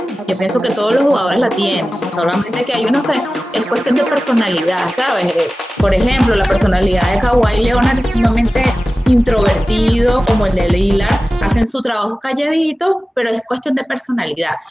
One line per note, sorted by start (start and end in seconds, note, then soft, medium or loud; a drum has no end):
0.08 0.15 F#3 medium
0.08 snare medium
0.08 closed hi-hat loud
0.18 0.23 G#3 medium
0.18 closed hi-hat soft
0.29 0.33 G#3 medium
0.29 open hi-hat loud
0.29 high bongo soft
0.39 0.46 F#3 medium
0.39 closed hi-hat soft
0.49 0.59 F3 medium
0.49 closed hi-hat loud
0.49 high bongo medium
0.59 0.66 F3 medium
0.59 closed hi-hat soft
0.70 0.74 F3 medium
0.70 snare medium
0.70 open hi-hat loud
0.80 closed hi-hat soft
0.80 high bongo soft
0.90 0.97 F3 medium
0.90 snare medium
0.90 closed hi-hat medium
1.00 closed hi-hat soft
1.00 high bongo medium
1.10 1.17 F#3 medium
1.10 open hi-hat loud
1.21 1.28 F#3 medium
1.21 closed hi-hat soft
1.31 1.38 F#3 medium
1.31 closed hi-hat loud
1.31 high bongo soft
1.41 1.48 F3 medium
1.41 closed hi-hat soft
1.51 1.61 F#4 medium
1.51 snare medium
1.51 open hi-hat loud
1.51 high bongo medium
1.61 1.73 F4 medium
1.61 closed hi-hat soft
1.72 1.79 F#3 medium
1.72 snare medium
1.72 closed hi-hat medium
1.82 1.86 G#3 medium
1.82 closed hi-hat soft
1.82 high bongo soft
1.92 1.96 G#3 medium
1.92 open hi-hat loud
2.02 2.09 F#3 medium
2.02 snare medium
2.02 closed hi-hat soft
2.02 high bongo medium
2.12 2.22 F3 medium
2.12 closed hi-hat medium
2.23 2.30 F3 medium
2.23 closed hi-hat soft
2.33 2.37 F3 medium
2.33 snare medium
2.33 open hi-hat loud
2.33 high bongo soft
2.43 closed hi-hat soft
2.53 2.60 D#3 medium
2.53 snare medium
2.53 closed hi-hat medium
2.53 high bongo medium
2.63 closed hi-hat soft
2.74 2.81 F3 medium
2.74 snare medium
2.74 open hi-hat loud
2.84 2.91 F3 medium
2.84 closed hi-hat soft
2.84 high bongo soft
2.94 3.01 F3 medium
2.94 snare medium
2.94 closed hi-hat medium
3.04 3.11 D#3 medium
3.04 closed hi-hat soft
3.04 high bongo medium
3.14 3.24 F4 medium
3.14 snare medium
3.14 open hi-hat loud
3.25 3.33 D#4 medium
3.25 closed hi-hat soft
3.35 3.42 D#3 medium
3.35 snare medium
3.35 closed hi-hat medium
3.35 high bongo soft
3.45 closed hi-hat soft
3.55 3.62 F3 medium
3.55 snare medium
3.55 open hi-hat loud
3.55 high bongo medium
3.65 3.73 F3 medium
3.65 closed hi-hat soft
3.76 3.83 F3 medium
3.76 snare medium
3.76 closed hi-hat medium
3.86 3.93 D#3 medium
3.86 closed hi-hat soft
3.86 high bongo soft
3.96 4.06 F4 medium
3.96 snare medium
3.96 open hi-hat loud
4.06 4.15 D#4 medium
4.06 closed hi-hat soft
4.06 high bongo medium
4.17 4.24 D#3 medium
4.17 snare medium
4.17 closed hi-hat medium
4.27 snare medium
4.27 closed hi-hat soft
4.37 4.44 F3 medium
4.37 snare medium
4.37 open hi-hat loud
4.37 high bongo soft
4.47 4.54 F3 medium
4.47 snare medium
4.57 4.64 D#3 medium
4.57 snare loud
4.57 closed hi-hat medium
4.57 high bongo medium
4.68 snare medium
4.68 closed hi-hat soft
4.78 4.85 F3 medium
4.78 snare loud
4.78 open hi-hat loud
4.88 4.95 F3 medium
4.88 snare medium
4.88 high bongo soft
4.98 5.05 D#3 medium
4.98 snare loud
4.98 closed hi-hat medium
5.08 snare medium
5.08 closed hi-hat soft
5.08 high bongo medium
5.19 5.26 D#3 medium
5.19 snare loud
5.19 open hi-hat loud
5.29 snare medium
5.29 closed hi-hat soft
5.39 5.46 D#3 medium
5.39 snare loud
5.39 closed hi-hat medium
5.39 high bongo soft
5.49 snare loud
5.49 closed hi-hat soft
5.59 5.66 D#3 medium
5.59 snare loud
5.59 open hi-hat loud
5.59 high bongo medium
5.70 snare loud
5.80 5.87 F3 medium
5.80 kick loud
5.80 closed hi-hat loud
5.80 crash loud
5.80 high bongo soft
5.90 5.96 F1 medium
5.90 closed hi-hat soft
6.00 6.07 F1 loud
6.00 6.07 F#3 medium
6.00 open hi-hat loud
6.00 high bongo medium
6.10 6.17 F1 medium
6.10 6.17 F#3 medium
6.10 closed hi-hat soft
6.21 6.28 F#3 medium
6.21 kick loud
6.21 clap loud
6.21 closed hi-hat loud
6.31 6.37 F1 medium
6.31 6.38 F3 medium
6.31 closed hi-hat soft
6.31 high bongo soft
6.41 6.47 F#1 loud
6.41 6.51 F#4 medium
6.41 open hi-hat loud
6.51 6.58 F1 medium
6.51 6.63 F4 medium
6.51 high bongo medium
6.61 6.68 F#3 medium
6.61 kick loud
6.61 closed hi-hat loud
6.72 6.78 F1 medium
6.72 6.76 G#3 medium
6.72 closed hi-hat soft
6.82 6.88 F1 loud
6.82 6.86 G#3 medium
6.82 open hi-hat loud
6.82 high bongo soft
6.92 6.98 F1 medium
6.92 6.99 F#3 medium
6.92 closed hi-hat soft
7.02 7.12 F3 medium
7.02 kick loud
7.02 clap loud
7.02 closed hi-hat loud
7.02 high bongo medium
7.12 7.19 F1 medium
7.12 7.19 F3 medium
7.12 clap soft
7.12 closed hi-hat soft
7.23 7.29 F1 loud
7.23 7.27 F3 medium
7.23 open hi-hat loud
7.33 7.39 F1 medium
7.33 closed hi-hat soft
7.33 high bongo soft
7.43 7.50 F3 medium
7.43 kick loud
7.43 closed hi-hat medium
7.53 7.60 F1 medium
7.53 closed hi-hat soft
7.53 high bongo medium
7.63 7.70 F1 loud
7.63 7.71 F#3 medium
7.63 open hi-hat loud
7.74 7.80 F1 medium
7.74 7.81 F#3 medium
7.74 closed hi-hat soft
7.84 7.91 F#3 medium
7.84 kick loud
7.84 clap loud
7.84 closed hi-hat loud
7.84 high bongo soft
7.94 8.00 F1 medium
7.94 8.01 F3 medium
7.94 closed hi-hat soft
8.04 8.11 F1 loud
8.04 8.14 F#4 medium
8.04 open hi-hat loud
8.04 high bongo medium
8.14 8.21 F1 medium
8.14 8.26 F4 medium
8.14 closed hi-hat soft
8.25 8.32 F#3 medium
8.25 kick loud
8.25 closed hi-hat medium
8.35 8.41 F1 medium
8.35 8.39 G#3 medium
8.35 closed hi-hat soft
8.35 high bongo soft
8.45 8.51 D#1 loud
8.45 8.49 G#3 medium
8.45 open hi-hat loud
8.55 8.62 F1 medium
8.55 8.62 F#3 medium
8.55 high bongo medium
8.65 8.75 F3 medium
8.65 kick loud
8.65 clap loud
8.65 closed hi-hat loud
8.76 8.82 F1 medium
8.76 8.83 F3 medium
8.76 closed hi-hat soft
8.86 8.92 F#1 loud
8.86 8.90 F3 medium
8.86 open hi-hat loud
8.86 high bongo soft
8.96 9.02 F1 medium
8.96 closed hi-hat soft
9.06 9.13 D#3 medium
9.06 kick loud
9.06 closed hi-hat loud
9.06 high bongo medium
9.16 9.23 D#1 medium
9.16 closed hi-hat soft
9.27 9.33 D#1 loud
9.27 9.34 F3 medium
9.27 open hi-hat loud
9.37 9.43 D#1 medium
9.37 9.44 F3 medium
9.37 high bongo soft
9.47 kick loud
9.47 clap loud
9.47 closed hi-hat medium
9.57 9.64 D#1 medium
9.57 9.64 D#3 medium
9.57 closed hi-hat soft
9.57 high bongo medium
9.67 9.74 F1 loud
9.67 9.77 F4 medium
9.67 open hi-hat loud
9.78 9.84 D#1 medium
9.78 9.89 D#4 medium
9.78 closed hi-hat soft
9.88 9.95 F3 medium
9.88 kick loud
9.88 closed hi-hat medium
9.88 high bongo soft
9.98 10.05 D#1 medium
9.98 10.02 G3 medium
9.98 closed hi-hat soft
10.08 10.15 D#1 loud
10.08 10.13 G3 medium
10.08 open hi-hat loud
10.08 high bongo medium
10.19 10.25 D#1 loud
10.19 10.26 F3 medium
10.19 closed hi-hat soft
10.29 10.38 D#3 medium
10.29 kick loud
10.29 clap loud
10.29 closed hi-hat medium
10.39 10.45 D#1 medium
10.39 10.46 D#3 medium
10.39 clap soft
10.39 closed hi-hat soft
10.39 high bongo soft
10.49 10.56 D#1 loud
10.49 10.53 D#3 medium
10.49 open hi-hat loud
10.59 10.66 D#1 loud
10.59 high bongo medium
10.70 10.77 D#3 medium
10.70 kick loud
10.70 closed hi-hat medium
10.80 10.86 D#1 medium
10.80 closed hi-hat soft
10.90 10.96 D#1 loud
10.90 10.97 F3 medium
10.90 open hi-hat loud
10.90 high bongo soft
11.00 11.07 D#1 medium
11.00 11.07 F3 medium
11.00 closed hi-hat soft
11.10 11.17 F3 medium
11.10 kick loud
11.10 clap loud
11.10 closed hi-hat medium
11.10 high bongo medium
11.21 11.27 D#1 medium
11.21 11.28 D#3 medium
11.21 closed hi-hat soft
11.31 11.37 D#1 loud
11.31 11.40 F4 medium
11.31 open hi-hat loud
11.41 11.47 D#1 medium
11.41 11.53 D#4 medium
11.41 closed hi-hat soft
11.41 high bongo soft
11.51 11.58 F3 medium
11.51 kick loud
11.51 closed hi-hat medium